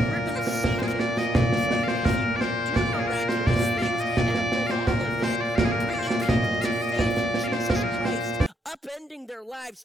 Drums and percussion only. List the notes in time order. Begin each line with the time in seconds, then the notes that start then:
0.29 snare
0.47 snare
0.64 concert bass drum, snare
0.82 snare
1.00 snare
1.17 snare
1.35 concert bass drum, snare
1.53 snare
1.71 snare
1.88 snare
2.05 concert bass drum, snare
2.41 snare
2.76 concert bass drum, snare
3.11 snare
3.29 snare
3.47 concert bass drum, snare
3.82 snare
4.17 concert bass drum, snare
4.34 snare
4.52 snare
4.70 snare
4.87 concert bass drum, snare
5.22 snare
5.58 concert bass drum, snare
5.93 snare
6.10 snare
6.29 concert bass drum, snare
6.64 snare
6.99 concert bass drum, snare
7.17 snare
7.34 snare
7.52 snare
7.70 concert bass drum, snare
8.05 snare
8.40 concert bass drum, snare